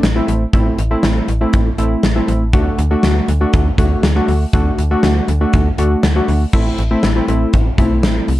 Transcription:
0.03 0.21 A1 loud
0.03 snare loud
0.03 closed hi-hat medium
0.16 0.44 A3 medium
0.16 0.44 C4 medium
0.16 0.44 E4 medium
0.28 0.46 A1 loud
0.28 closed hi-hat medium
0.53 0.71 A1 loud
0.53 0.81 A3 medium
0.53 0.81 C4 medium
0.53 0.81 E4 medium
0.53 kick loud
0.53 closed hi-hat medium
0.78 0.96 A1 loud
0.78 closed hi-hat medium
0.91 1.28 A3 medium
0.91 1.28 C4 medium
0.91 1.28 E4 medium
1.03 1.21 A1 loud
1.03 snare loud
1.03 closed hi-hat medium
1.28 1.46 A1 loud
1.28 closed hi-hat medium
1.41 1.69 A3 medium
1.41 1.69 C4 medium
1.41 1.69 E4 medium
1.53 1.71 A1 loud
1.53 kick medium
1.53 closed hi-hat medium
1.78 1.96 A1 loud
1.78 2.06 A3 medium
1.78 2.06 C4 medium
1.78 2.06 E4 medium
1.78 closed hi-hat medium
2.03 2.21 A1 loud
2.03 snare loud
2.03 closed hi-hat medium
2.16 2.44 A3 medium
2.16 2.44 C4 medium
2.16 2.44 E4 medium
2.28 2.55 A1 loud
2.28 closed hi-hat medium
2.53 2.71 D2 loud
2.53 2.81 A3 medium
2.53 2.81 D4 medium
2.53 2.81 F#4 medium
2.53 kick loud
2.53 closed hi-hat medium
2.78 2.96 D2 loud
2.78 closed hi-hat medium
2.91 3.28 A3 medium
2.91 3.28 D4 medium
2.91 3.28 F#4 loud
3.03 3.21 D2 loud
3.03 snare loud
3.03 closed hi-hat medium
3.28 3.46 D2 loud
3.28 closed hi-hat medium
3.41 3.69 A3 medium
3.41 3.69 D4 medium
3.41 3.69 F#4 loud
3.53 3.71 D2 loud
3.53 kick medium
3.53 closed hi-hat medium
3.78 3.96 D2 loud
3.78 4.06 A3 medium
3.78 4.06 D4 medium
3.78 4.06 F#4 medium
3.78 kick medium
3.78 closed hi-hat medium
4.03 4.21 D2 loud
4.03 snare loud
4.03 closed hi-hat medium
4.16 4.44 A3 medium
4.16 4.44 D4 medium
4.16 4.44 F#4 medium
4.28 4.46 D2 medium
4.28 open hi-hat medium
4.53 4.71 D2 loud
4.53 4.81 A3 medium
4.53 4.81 D4 medium
4.53 4.81 F#4 medium
4.53 kick loud
4.53 closed hi-hat medium
4.78 4.96 D2 medium
4.78 closed hi-hat medium
4.91 5.28 A3 medium
4.91 5.28 D4 medium
4.91 5.28 F#4 loud
5.03 5.21 D2 loud
5.03 snare loud
5.03 closed hi-hat medium
5.28 5.46 D2 loud
5.28 closed hi-hat medium
5.41 5.69 A3 medium
5.41 5.69 D4 medium
5.41 5.69 F#4 medium
5.53 5.71 D2 loud
5.53 kick medium
5.53 closed hi-hat medium
5.78 5.96 D2 loud
5.78 6.06 A3 medium
5.78 6.06 D4 medium
5.78 6.06 F#4 medium
5.78 closed hi-hat medium
6.03 6.21 D2 loud
6.03 snare loud
6.03 closed hi-hat medium
6.16 6.44 A3 medium
6.16 6.44 D4 medium
6.16 6.44 F#4 medium
6.28 6.46 D2 loud
6.28 open hi-hat medium
6.53 6.71 A1 loud
6.53 6.81 A3 medium
6.53 6.81 C4 medium
6.53 6.81 E4 loud
6.53 kick loud
6.53 crash loud
6.78 6.96 A1 loud
6.78 closed hi-hat medium
6.91 7.09 A3 medium
6.91 7.09 C4 medium
6.91 7.09 E4 loud
7.03 7.21 A1 loud
7.03 snare loud
7.03 closed hi-hat medium
7.16 7.25 A3 medium
7.16 7.25 C4 medium
7.16 7.25 E4 medium
7.28 7.46 A1 loud
7.28 7.66 A3 medium
7.28 7.66 C4 medium
7.28 7.66 E4 medium
7.28 closed hi-hat medium
7.53 7.71 A1 loud
7.53 kick loud
7.53 closed hi-hat medium
7.78 8.05 B1 medium
7.78 8.34 A3 medium
7.78 8.34 C4 medium
7.78 8.34 E4 medium
7.78 kick medium
7.78 closed hi-hat medium
8.03 8.21 A1 loud
8.03 snare loud
8.03 closed hi-hat medium
8.28 8.40 C2 medium
8.28 open hi-hat medium

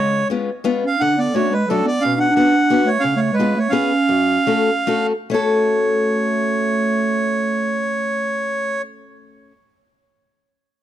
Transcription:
0.00 0.22 C#3 medium
0.00 0.28 G#3 medium
0.00 0.28 C#5 medium
0.30 0.49 G#3 soft
0.30 0.49 B3 soft
0.30 0.49 C#4 medium
0.30 0.49 F4 medium
0.64 0.83 G#3 medium
0.64 0.84 B3 medium
0.64 0.84 C#4 medium
0.64 0.84 F4 medium
0.83 0.97 C#4 medium
0.83 1.02 F5 medium
0.98 1.27 D3 medium
0.98 1.16 D4 medium
0.98 1.19 F#5 loud
1.18 1.33 B3 medium
1.18 1.35 D5 medium
1.34 1.51 A3 medium
1.34 1.53 A3 medium
1.34 1.53 C#4 medium
1.34 1.53 D4 soft
1.34 1.53 F#4 medium
1.34 1.53 C#5 medium
1.52 1.67 G#3 medium
1.52 1.69 B4 medium
1.67 1.83 F#3 medium
1.67 1.88 A3 medium
1.67 1.88 C#4 medium
1.67 1.88 D4 medium
1.67 1.88 F#4 medium
1.67 1.86 A4 medium
1.84 2.00 B3 medium
1.84 2.03 D5 medium
2.01 2.29 B2 medium
2.01 2.16 C#4 medium
2.01 2.19 F5 loud
2.17 2.30 D4 medium
2.17 2.34 F#5 medium
2.30 2.81 D4 medium
2.36 2.54 B3 medium
2.36 2.54 C#4 soft
2.36 2.54 D4 medium
2.36 2.55 F#4 medium
2.36 2.89 F#5 loud
2.70 2.88 B3 medium
2.70 2.88 C#4 medium
2.70 2.88 D4 medium
2.70 2.88 F#4 medium
2.84 2.99 A3 medium
2.84 3.03 C#5 loud
3.00 3.15 C#4 medium
3.00 3.20 F5 loud
3.04 3.29 C#3 medium
3.16 3.32 A3 medium
3.16 3.35 C#5 medium
3.33 3.55 G#3 medium
3.33 3.59 B4 medium
3.39 3.57 B3 medium
3.39 3.57 C#4 medium
3.39 3.57 F4 medium
3.39 3.57 G#4 medium
3.56 3.69 A3 medium
3.56 3.71 C#5 medium
3.69 3.91 B3 medium
3.69 5.07 C#4 medium
3.69 3.91 C#4 medium
3.69 3.91 F4 medium
3.69 3.91 G#4 medium
3.69 5.07 F5 loud
4.09 4.37 F#2 medium
4.47 4.69 A3 medium
4.47 4.69 C#4 medium
4.47 4.69 F#4 medium
4.47 4.69 A4 medium
4.87 5.11 A3 medium
4.87 5.11 C#4 medium
4.87 5.12 F#4 medium
4.87 5.12 A4 medium
5.30 9.50 A3 medium
5.30 8.82 A3 medium
5.30 9.51 C#4 medium
5.30 9.52 F#4 medium
5.30 8.82 C#5 medium
5.34 9.53 A4 medium

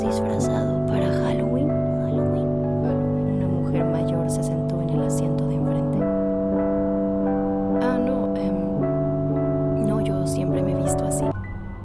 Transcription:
0.00 0.02 A3 medium
0.00 0.30 A3 medium
0.00 0.05 G4 medium
0.00 0.07 B4 medium
0.00 0.09 C#5 medium
0.00 0.43 E5 medium
0.00 0.43 G5 medium
0.05 0.31 G4 medium
0.05 0.32 B4 medium
0.05 0.39 A5 medium
0.09 0.34 C#5 medium
0.37 0.75 D3 loud
0.37 0.76 B3 medium
0.42 0.78 F#4 medium
0.42 0.79 E5 loud
0.91 1.39 D3 medium
0.91 1.41 B3 medium
0.95 1.42 F#4 medium
0.95 1.43 D5 medium
1.62 2.00 D3 medium
1.62 2.01 B3 medium
1.67 2.02 F#4 medium
1.67 2.03 E5 medium
2.11 2.81 D3 medium
2.11 2.83 B3 medium
2.16 2.85 F#4 medium
2.16 2.87 D5 medium
2.82 3.53 D3 medium
2.82 3.55 B3 medium
2.87 3.56 A4 medium
2.87 3.57 C#5 medium
3.73 4.56 D3 medium
3.73 4.57 B3 medium
3.78 4.58 A4 medium
3.78 4.59 E5 loud
4.93 5.44 D3 medium
4.93 5.45 B3 medium
4.97 5.46 A4 medium
4.97 5.47 C#5 medium
5.61 5.88 D3 medium
5.61 5.89 B3 medium
5.65 5.91 A4 medium
5.65 5.92 C#5 medium
5.95 6.33 G3 loud
5.95 6.34 D4 medium
6.00 6.36 B4 medium
6.00 6.37 E5 loud
6.52 6.99 G3 medium
6.52 7.00 D4 medium
6.56 7.01 B4 medium
6.56 7.02 E5 medium
7.20 7.58 G3 medium
7.20 7.59 D4 medium
7.25 7.60 B4 medium
7.25 7.61 G5 medium
7.69 8.44 G3 medium
7.69 8.45 D4 medium
7.74 8.46 B4 medium
7.74 8.47 E5 medium
8.76 9.13 D3 loud
8.76 9.15 C#4 medium
8.81 9.16 F#4 loud
8.81 9.17 E5 loud
9.30 10.13 D3 medium
9.30 10.14 C#4 medium
9.34 10.15 F#4 medium
9.34 10.16 E5 medium
10.48 11.00 D3 medium
10.48 11.01 C#4 medium
10.48 10.71 D5 medium
10.53 10.86 F#4 medium
10.53 11.04 C#5 medium
10.73 10.87 E5 medium
10.85 11.22 F#4 medium
10.85 11.32 D5 medium
10.85 11.20 F#5 medium
11.19 11.32 D3 medium
11.19 11.32 C#4 medium
11.19 11.32 A5 medium
11.23 11.32 F#4 medium
11.23 11.32 E5 medium

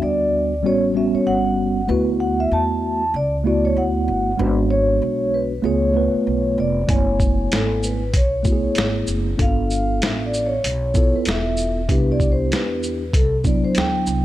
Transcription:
0.00 0.64 D2 medium
0.00 0.52 G3 medium
0.00 0.52 B3 medium
0.00 0.53 D4 medium
0.00 0.53 F#4 medium
0.00 0.66 D5 medium
0.63 1.11 A1 loud
0.63 0.92 G3 medium
0.63 0.92 B3 medium
0.63 0.93 C#4 medium
0.63 0.93 F#4 medium
0.63 0.75 C#5 medium
0.94 1.80 G3 medium
0.94 1.80 B3 medium
0.94 1.81 C#4 medium
0.94 1.81 F#4 medium
0.94 1.15 E5 medium
1.14 1.27 C#5 medium
1.14 muted upright bass stroke soft
1.27 1.86 G1 medium
1.27 1.85 F#5 medium
1.88 2.48 D2 loud
1.88 3.02 A3 medium
1.88 3.02 B3 medium
1.88 3.03 E4 medium
1.88 3.03 F#4 medium
1.88 2.08 B4 medium
2.20 2.39 F#5 medium
2.40 2.53 E5 medium
2.51 3.11 E2 medium
2.51 3.11 A5 medium
3.14 3.73 C#2 medium
3.14 3.35 D5 medium
3.44 4.30 A3 medium
3.44 4.30 B3 medium
3.44 4.31 E4 medium
3.44 4.31 F#4 medium
3.44 3.65 D5 medium
3.65 3.76 C#5 medium
3.77 4.06 D2 medium
3.77 4.41 F#5 medium
4.08 4.37 G1 medium
4.37 4.98 G#1 loud
4.37 5.52 G#3 medium
4.37 5.52 B3 medium
4.37 5.53 D4 medium
4.37 5.53 F#4 medium
4.37 4.49 B4 medium
4.71 5.35 C#5 medium
5.02 5.61 B1 medium
5.34 5.66 B4 medium
5.62 6.11 C#2 medium
5.62 5.91 A3 medium
5.62 5.92 B3 medium
5.62 5.92 F4 medium
5.62 5.93 G#4 medium
5.62 6.54 C#5 medium
5.94 6.80 A3 medium
5.94 6.80 B3 medium
5.94 6.81 F4 medium
5.94 6.81 B4 medium
6.14 muted upright bass stroke soft
6.27 6.56 B1 medium
6.58 6.87 F1 medium
6.58 6.88 D5 medium
6.87 7.48 F#1 loud
6.87 8.01 A3 medium
6.87 8.02 B3 medium
6.87 8.02 E4 medium
6.87 7.54 C#5 medium
6.87 8.03 G#5 medium
6.87 kick medium
6.87 closed hi-hat medium
7.20 kick medium
7.20 shaker soft
7.52 8.11 G#1 medium
7.52 7.85 A4 medium
7.52 snare medium
7.52 closed hi-hat medium
7.83 8.16 B4 medium
7.83 shaker medium
8.14 8.61 B1 medium
8.14 9.05 C#5 medium
8.14 kick medium
8.14 closed hi-hat medium
8.43 9.29 A3 medium
8.43 9.30 B3 medium
8.43 9.30 E4 medium
8.43 8.53 F#4 medium
8.43 kick medium
8.43 shaker medium
8.52 9.34 G#4 medium
8.63 muted upright bass stroke soft
8.75 9.06 G#1 medium
8.75 snare loud
8.75 closed hi-hat medium
9.07 9.37 F#1 medium
9.07 shaker medium
9.37 9.98 G1 loud
9.37 9.46 A#3 medium
9.37 10.52 D4 medium
9.37 10.52 F4 medium
9.37 10.53 A4 medium
9.37 kick loud
9.37 closed hi-hat medium
9.42 10.55 B3 medium
9.42 10.05 F5 medium
9.70 shaker soft
10.02 10.61 A1 medium
10.02 snare loud
10.02 closed hi-hat medium
10.26 10.46 D5 medium
10.34 shaker soft
10.47 10.97 C#5 medium
10.64 11.11 B1 loud
10.64 closed hi-hat medium
10.94 11.80 B3 medium
10.94 11.80 E4 medium
10.94 11.81 F4 medium
10.94 11.81 A4 medium
10.94 11.15 C#5 medium
10.94 kick loud
10.94 shaker medium
11.14 11.28 B4 medium
11.14 muted upright bass stroke soft
11.25 11.86 E1 medium
11.25 snare loud
11.25 closed hi-hat medium
11.30 11.92 E5 medium
11.57 shaker medium
11.88 12.48 C2 loud
11.88 13.02 B3 medium
11.88 13.02 D4 medium
11.88 13.03 E4 medium
11.88 13.03 G4 medium
11.88 12.12 B4 medium
11.88 kick loud
11.88 closed hi-hat medium
12.12 12.30 D5 medium
12.20 kick medium
12.20 shaker soft
12.32 12.41 C5 medium
12.51 13.11 E2 medium
12.51 13.16 B4 medium
12.51 snare loud
12.51 closed hi-hat medium
12.83 shaker soft
13.13 13.61 C2 loud
13.13 13.34 A4 medium
13.13 kick medium
13.13 closed hi-hat medium
13.44 14.25 F#3 medium
13.44 14.25 B3 medium
13.44 14.25 D4 medium
13.44 14.25 E4 medium
13.44 13.55 D5 medium
13.44 kick medium
13.44 shaker medium
13.64 13.76 C5 medium
13.64 muted upright bass stroke soft
13.75 14.06 D2 medium
13.75 14.25 G5 loud
13.75 snare loud
13.75 closed hi-hat medium
14.06 14.25 C2 medium
14.06 shaker medium

